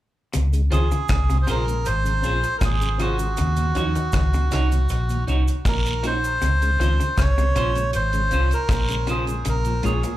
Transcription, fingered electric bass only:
0, 0, Header, 1, 2, 480
1, 0, Start_track
1, 0, Key_signature, -5, "major"
1, 0, Tempo, 759878
1, 211, Time_signature, 4, 2, 24, 8
1, 6419, End_track
2, 0, Start_track
2, 0, Title_t, "Fingered electric bass"
2, 0, Program_c, 0, 33
2, 223, Note_on_c, 0, 37, 110
2, 446, Note_off_c, 0, 37, 0
2, 459, Note_on_c, 0, 37, 85
2, 576, Note_off_c, 0, 37, 0
2, 696, Note_on_c, 0, 36, 96
2, 922, Note_off_c, 0, 36, 0
2, 938, Note_on_c, 0, 34, 83
2, 1164, Note_off_c, 0, 34, 0
2, 1179, Note_on_c, 0, 32, 87
2, 1404, Note_off_c, 0, 32, 0
2, 1419, Note_on_c, 0, 34, 87
2, 1536, Note_off_c, 0, 34, 0
2, 1655, Note_on_c, 0, 32, 85
2, 2111, Note_off_c, 0, 32, 0
2, 2145, Note_on_c, 0, 39, 105
2, 2367, Note_off_c, 0, 39, 0
2, 2377, Note_on_c, 0, 39, 84
2, 2495, Note_off_c, 0, 39, 0
2, 2617, Note_on_c, 0, 37, 94
2, 2843, Note_off_c, 0, 37, 0
2, 2859, Note_on_c, 0, 36, 83
2, 3084, Note_off_c, 0, 36, 0
2, 3095, Note_on_c, 0, 34, 83
2, 3322, Note_off_c, 0, 34, 0
2, 3335, Note_on_c, 0, 36, 87
2, 3454, Note_off_c, 0, 36, 0
2, 3574, Note_on_c, 0, 34, 86
2, 4030, Note_off_c, 0, 34, 0
2, 4058, Note_on_c, 0, 37, 105
2, 4283, Note_off_c, 0, 37, 0
2, 4297, Note_on_c, 0, 37, 83
2, 4414, Note_off_c, 0, 37, 0
2, 4536, Note_on_c, 0, 36, 88
2, 4762, Note_off_c, 0, 36, 0
2, 4775, Note_on_c, 0, 34, 81
2, 5002, Note_off_c, 0, 34, 0
2, 5022, Note_on_c, 0, 32, 90
2, 5245, Note_off_c, 0, 32, 0
2, 5258, Note_on_c, 0, 36, 76
2, 5375, Note_off_c, 0, 36, 0
2, 5490, Note_on_c, 0, 34, 94
2, 5948, Note_off_c, 0, 34, 0
2, 5978, Note_on_c, 0, 34, 91
2, 6203, Note_off_c, 0, 34, 0
2, 6221, Note_on_c, 0, 34, 99
2, 6337, Note_off_c, 0, 34, 0
2, 6419, End_track
0, 0, End_of_file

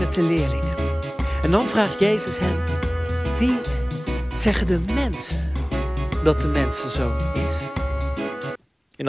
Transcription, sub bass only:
0, 0, Header, 1, 2, 480
1, 0, Start_track
1, 0, Key_signature, 4, "minor"
1, 0, Tempo, 821918
1, 1175, Time_signature, 4, 2, 24, 8
1, 4997, End_track
2, 0, Start_track
2, 0, Title_t, "Sub bass"
2, 0, Program_c, 0, 38
2, 0, Note_on_c, 0, 37, 96
2, 72, Note_off_c, 0, 37, 0
2, 215, Note_on_c, 0, 37, 84
2, 424, Note_off_c, 0, 37, 0
2, 456, Note_on_c, 0, 39, 102
2, 583, Note_off_c, 0, 39, 0
2, 695, Note_on_c, 0, 37, 97
2, 905, Note_off_c, 0, 37, 0
2, 1418, Note_on_c, 0, 40, 97
2, 1627, Note_off_c, 0, 40, 0
2, 1656, Note_on_c, 0, 40, 88
2, 1783, Note_off_c, 0, 40, 0
2, 1804, Note_on_c, 0, 40, 87
2, 1885, Note_off_c, 0, 40, 0
2, 1901, Note_on_c, 0, 37, 93
2, 2026, Note_off_c, 0, 37, 0
2, 2140, Note_on_c, 0, 35, 114
2, 2266, Note_off_c, 0, 35, 0
2, 2380, Note_on_c, 0, 35, 93
2, 2505, Note_off_c, 0, 35, 0
2, 2529, Note_on_c, 0, 33, 78
2, 2608, Note_off_c, 0, 33, 0
2, 2615, Note_on_c, 0, 35, 80
2, 2825, Note_off_c, 0, 35, 0
2, 2859, Note_on_c, 0, 36, 97
2, 2985, Note_off_c, 0, 36, 0
2, 3100, Note_on_c, 0, 37, 88
2, 3308, Note_off_c, 0, 37, 0
2, 3340, Note_on_c, 0, 35, 96
2, 3548, Note_off_c, 0, 35, 0
2, 3578, Note_on_c, 0, 37, 107
2, 3914, Note_off_c, 0, 37, 0
2, 4058, Note_on_c, 0, 37, 97
2, 4267, Note_off_c, 0, 37, 0
2, 4299, Note_on_c, 0, 39, 82
2, 4425, Note_off_c, 0, 39, 0
2, 4537, Note_on_c, 0, 37, 86
2, 4746, Note_off_c, 0, 37, 0
2, 4997, End_track
0, 0, End_of_file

